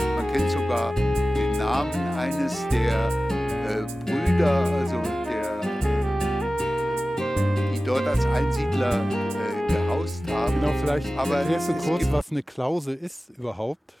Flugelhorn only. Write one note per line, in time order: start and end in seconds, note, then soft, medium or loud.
0.00 0.23 A#4 loud
0.21 0.98 G#4 loud
0.99 1.78 G#4 loud
1.76 1.97 D#4 medium
1.96 2.17 F4 medium
2.15 2.55 D#4 medium
2.54 2.74 G4 medium
2.73 2.93 A4 medium
2.92 3.33 A#4 medium
3.31 3.81 G#4 loud
4.10 4.89 G#4 loud
4.87 5.07 D#4 medium
5.06 5.24 F4 medium
5.26 5.61 D#4 medium
5.65 5.81 G4 medium
5.83 6.05 G#4 medium
6.03 6.44 G4 medium
6.42 7.18 A#4 loud
7.20 7.73 C5 loud
7.97 8.14 C5 medium
8.18 8.58 A#4 loud
8.56 8.77 G#4 loud
8.76 9.15 G4 loud
9.14 9.32 A#4 medium
9.33 9.54 A#4 medium
9.53 10.02 G#4 loud
10.30 10.51 G#4 medium
10.50 10.87 G4 medium
11.07 12.21 F4 medium